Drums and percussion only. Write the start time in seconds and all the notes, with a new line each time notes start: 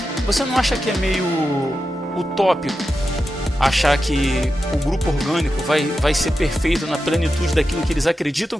0.17 kick, snare, closed hi-hat
0.37 snare, closed hi-hat
0.56 kick, snare, closed hi-hat
0.75 snare, closed hi-hat
0.95 kick, snare, closed hi-hat
1.14 snare, closed hi-hat
2.69 snare
2.80 snare
2.88 kick, closed hi-hat, crash
3.08 closed hi-hat
3.19 kick
3.27 closed hi-hat
3.46 kick, closed hi-hat
3.66 snare, closed hi-hat
3.85 closed hi-hat
4.04 closed hi-hat
4.24 closed hi-hat
4.43 kick, closed hi-hat
4.63 closed hi-hat
4.73 kick
4.82 closed hi-hat
5.01 closed hi-hat
5.21 snare, closed hi-hat
5.40 kick, closed hi-hat
5.59 closed hi-hat
5.79 closed hi-hat
5.98 kick, closed hi-hat
6.17 closed hi-hat
6.28 kick
6.37 closed hi-hat
6.56 kick, closed hi-hat
6.75 snare, closed hi-hat
6.95 closed hi-hat
7.14 closed hi-hat
7.33 closed hi-hat
7.53 kick, closed hi-hat
7.72 closed hi-hat
7.83 kick
7.91 closed hi-hat